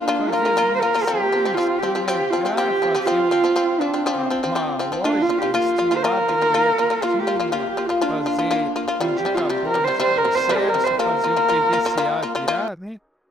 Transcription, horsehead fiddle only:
0, 0, Header, 1, 2, 480
1, 0, Start_track
1, 0, Tempo, 495868
1, 1038, Time_signature, 4, 2, 24, 8
1, 12275, End_track
2, 0, Start_track
2, 0, Title_t, "Horsehead fiddle"
2, 0, Program_c, 0, 110
2, 45, Note_on_c, 0, 62, 78
2, 286, Note_on_c, 0, 70, 96
2, 301, Note_off_c, 0, 62, 0
2, 722, Note_off_c, 0, 70, 0
2, 731, Note_on_c, 0, 72, 68
2, 767, Note_on_c, 0, 70, 91
2, 781, Note_off_c, 0, 72, 0
2, 1004, Note_on_c, 0, 67, 98
2, 1019, Note_off_c, 0, 70, 0
2, 1491, Note_on_c, 0, 65, 91
2, 1505, Note_off_c, 0, 67, 0
2, 1728, Note_on_c, 0, 67, 89
2, 1742, Note_off_c, 0, 65, 0
2, 1974, Note_off_c, 0, 67, 0
2, 1980, Note_on_c, 0, 67, 81
2, 2229, Note_on_c, 0, 65, 82
2, 2243, Note_off_c, 0, 67, 0
2, 2456, Note_off_c, 0, 65, 0
2, 2462, Note_on_c, 0, 67, 93
2, 2954, Note_on_c, 0, 65, 102
2, 2969, Note_off_c, 0, 67, 0
2, 3679, Note_on_c, 0, 62, 79
2, 3694, Note_off_c, 0, 65, 0
2, 3922, Note_on_c, 0, 60, 70
2, 3936, Note_off_c, 0, 62, 0
2, 4647, Note_off_c, 0, 60, 0
2, 4880, Note_on_c, 0, 62, 88
2, 5053, Note_on_c, 0, 65, 86
2, 5067, Note_off_c, 0, 62, 0
2, 5212, Note_on_c, 0, 67, 87
2, 5227, Note_off_c, 0, 65, 0
2, 5363, Note_off_c, 0, 67, 0
2, 5368, Note_on_c, 0, 65, 87
2, 5770, Note_on_c, 0, 72, 77
2, 5784, Note_off_c, 0, 65, 0
2, 5836, Note_on_c, 0, 70, 99
2, 5851, Note_off_c, 0, 72, 0
2, 6808, Note_on_c, 0, 65, 92
2, 6823, Note_off_c, 0, 70, 0
2, 6964, Note_on_c, 0, 67, 84
2, 6979, Note_off_c, 0, 65, 0
2, 7075, Note_off_c, 0, 67, 0
2, 7075, Note_on_c, 0, 67, 63
2, 7122, Note_on_c, 0, 65, 76
2, 7137, Note_off_c, 0, 67, 0
2, 7278, Note_on_c, 0, 67, 76
2, 7292, Note_off_c, 0, 65, 0
2, 7442, Note_off_c, 0, 67, 0
2, 7449, Note_on_c, 0, 67, 69
2, 7608, Note_on_c, 0, 65, 76
2, 7623, Note_off_c, 0, 67, 0
2, 7773, Note_on_c, 0, 62, 67
2, 7787, Note_off_c, 0, 65, 0
2, 8486, Note_off_c, 0, 62, 0
2, 8718, Note_on_c, 0, 65, 81
2, 8878, Note_on_c, 0, 67, 90
2, 8892, Note_off_c, 0, 65, 0
2, 9046, Note_on_c, 0, 65, 76
2, 9060, Note_off_c, 0, 67, 0
2, 9198, Note_on_c, 0, 67, 89
2, 9213, Note_off_c, 0, 65, 0
2, 9358, Note_off_c, 0, 67, 0
2, 9366, Note_on_c, 0, 70, 82
2, 9528, Note_on_c, 0, 72, 90
2, 9543, Note_off_c, 0, 70, 0
2, 9683, Note_off_c, 0, 72, 0
2, 9687, Note_on_c, 0, 72, 92
2, 9852, Note_on_c, 0, 70, 95
2, 9867, Note_off_c, 0, 72, 0
2, 10019, Note_on_c, 0, 72, 96
2, 10034, Note_off_c, 0, 70, 0
2, 10179, Note_on_c, 0, 67, 89
2, 10194, Note_off_c, 0, 72, 0
2, 10340, Note_on_c, 0, 70, 93
2, 10354, Note_off_c, 0, 67, 0
2, 10488, Note_on_c, 0, 72, 91
2, 10502, Note_off_c, 0, 70, 0
2, 10641, Note_off_c, 0, 72, 0
2, 10652, Note_on_c, 0, 70, 93
2, 12042, Note_off_c, 0, 70, 0
2, 12275, End_track
0, 0, End_of_file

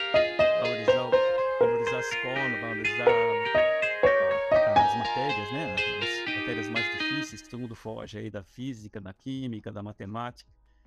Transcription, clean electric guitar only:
0, 0, Header, 1, 2, 480
1, 0, Start_track
1, 0, Tempo, 488202
1, 1117, Time_signature, 4, 2, 24, 8
1, 8169, End_track
2, 0, Start_track
2, 0, Title_t, "Clean electric guitar"
2, 0, Program_c, 0, 27
2, 0, Note_on_c, 0, 67, 56
2, 0, Note_on_c, 0, 70, 75
2, 150, Note_off_c, 0, 67, 0
2, 154, Note_off_c, 0, 70, 0
2, 154, Note_on_c, 0, 68, 71
2, 161, Note_on_c, 0, 65, 62
2, 389, Note_off_c, 0, 68, 0
2, 396, Note_on_c, 0, 72, 60
2, 398, Note_off_c, 0, 65, 0
2, 401, Note_on_c, 0, 68, 46
2, 626, Note_off_c, 0, 68, 0
2, 636, Note_off_c, 0, 72, 0
2, 638, Note_on_c, 0, 68, 72
2, 645, Note_on_c, 0, 65, 57
2, 876, Note_on_c, 0, 70, 70
2, 877, Note_off_c, 0, 68, 0
2, 881, Note_off_c, 0, 65, 0
2, 884, Note_on_c, 0, 67, 56
2, 1102, Note_off_c, 0, 70, 0
2, 1113, Note_on_c, 0, 70, 78
2, 1120, Note_off_c, 0, 67, 0
2, 1125, Note_on_c, 0, 65, 65
2, 1353, Note_off_c, 0, 70, 0
2, 1357, Note_on_c, 0, 72, 60
2, 1361, Note_off_c, 0, 65, 0
2, 1365, Note_on_c, 0, 68, 52
2, 1809, Note_off_c, 0, 72, 0
2, 1813, Note_off_c, 0, 68, 0
2, 1836, Note_on_c, 0, 72, 80
2, 1844, Note_on_c, 0, 68, 55
2, 2075, Note_off_c, 0, 72, 0
2, 2079, Note_on_c, 0, 70, 77
2, 2081, Note_off_c, 0, 68, 0
2, 2087, Note_on_c, 0, 65, 60
2, 2314, Note_off_c, 0, 65, 0
2, 2317, Note_on_c, 0, 67, 66
2, 2318, Note_off_c, 0, 70, 0
2, 2323, Note_on_c, 0, 63, 45
2, 2769, Note_off_c, 0, 67, 0
2, 2772, Note_off_c, 0, 63, 0
2, 2798, Note_on_c, 0, 68, 65
2, 2804, Note_on_c, 0, 65, 55
2, 3038, Note_off_c, 0, 68, 0
2, 3039, Note_on_c, 0, 73, 82
2, 3041, Note_off_c, 0, 65, 0
2, 3048, Note_on_c, 0, 70, 63
2, 3377, Note_off_c, 0, 73, 0
2, 3382, Note_off_c, 0, 70, 0
2, 3395, Note_on_c, 0, 70, 77
2, 3404, Note_on_c, 0, 67, 57
2, 3513, Note_off_c, 0, 70, 0
2, 3518, Note_on_c, 0, 73, 72
2, 3521, Note_off_c, 0, 67, 0
2, 3525, Note_on_c, 0, 70, 60
2, 3755, Note_off_c, 0, 73, 0
2, 3759, Note_on_c, 0, 72, 77
2, 3762, Note_off_c, 0, 70, 0
2, 3768, Note_on_c, 0, 68, 65
2, 3991, Note_off_c, 0, 68, 0
2, 3995, Note_on_c, 0, 70, 73
2, 3999, Note_off_c, 0, 72, 0
2, 4004, Note_on_c, 0, 67, 54
2, 4234, Note_off_c, 0, 70, 0
2, 4236, Note_on_c, 0, 73, 62
2, 4241, Note_off_c, 0, 67, 0
2, 4246, Note_on_c, 0, 70, 47
2, 4472, Note_off_c, 0, 70, 0
2, 4476, Note_on_c, 0, 67, 76
2, 4477, Note_off_c, 0, 73, 0
2, 4483, Note_on_c, 0, 63, 62
2, 4708, Note_off_c, 0, 67, 0
2, 4712, Note_on_c, 0, 70, 64
2, 4721, Note_off_c, 0, 63, 0
2, 4725, Note_on_c, 0, 67, 56
2, 4950, Note_off_c, 0, 70, 0
2, 4961, Note_on_c, 0, 70, 83
2, 4962, Note_off_c, 0, 67, 0
2, 4968, Note_on_c, 0, 65, 67
2, 5200, Note_off_c, 0, 70, 0
2, 5203, Note_off_c, 0, 65, 0
2, 5203, Note_on_c, 0, 72, 70
2, 5211, Note_on_c, 0, 68, 59
2, 5651, Note_off_c, 0, 72, 0
2, 5655, Note_off_c, 0, 68, 0
2, 5679, Note_on_c, 0, 72, 76
2, 5689, Note_on_c, 0, 68, 62
2, 5912, Note_off_c, 0, 68, 0
2, 5916, Note_on_c, 0, 70, 78
2, 5918, Note_off_c, 0, 72, 0
2, 5924, Note_on_c, 0, 65, 63
2, 6156, Note_off_c, 0, 70, 0
2, 6160, Note_off_c, 0, 65, 0
2, 6161, Note_on_c, 0, 67, 69
2, 6173, Note_on_c, 0, 63, 50
2, 6610, Note_off_c, 0, 67, 0
2, 6616, Note_off_c, 0, 63, 0
2, 6647, Note_on_c, 0, 68, 70
2, 6655, Note_on_c, 0, 65, 57
2, 6881, Note_off_c, 0, 65, 0
2, 6881, Note_off_c, 0, 68, 0
2, 6885, Note_on_c, 0, 63, 68
2, 7103, Note_off_c, 0, 63, 0
2, 8169, End_track
0, 0, End_of_file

